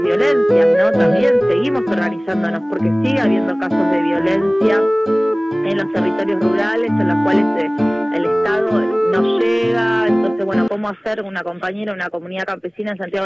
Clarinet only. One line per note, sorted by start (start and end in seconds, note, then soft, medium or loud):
0.06 0.52 G#4 loud
0.50 0.76 B4 loud
0.75 0.90 C#5 medium
0.91 0.98 C#5 medium
0.96 1.10 B4 loud
1.11 1.21 C#5 medium
1.20 1.41 B4 loud
1.41 1.64 G#4 loud
1.65 1.88 F#4 medium
1.86 2.28 E4 medium
2.58 2.79 D4 medium
2.77 3.06 E4 medium
3.05 3.25 D4 medium
3.24 3.70 C#4 medium
3.71 4.19 D4 medium
4.18 4.43 E4 medium
4.41 4.64 G4 medium
4.63 5.07 A4 loud
5.07 5.35 A4 medium
5.34 5.54 E4 medium
5.53 5.80 F4 medium
5.78 5.97 E4 medium
5.99 6.25 D4 medium
6.24 6.44 E4 medium
6.42 6.68 F4 medium
6.66 6.87 E4 medium
6.87 7.75 D4 medium
7.79 8.25 D4 medium
8.23 8.48 A4 medium
8.47 8.68 G4 medium
8.66 8.93 F4 medium
8.92 9.14 A4 medium
9.12 9.39 G4 medium
9.38 9.59 F4 medium
9.60 10.68 F4 medium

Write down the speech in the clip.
violencias, ¿no? También seguimos organizándonos porque sigue habiendo casos de violencia en los territorios rurales en los cuales eh, el Estado no llega, entonces bueno, ¿cómo hacer una compañera, una comunidad campesina en Santiago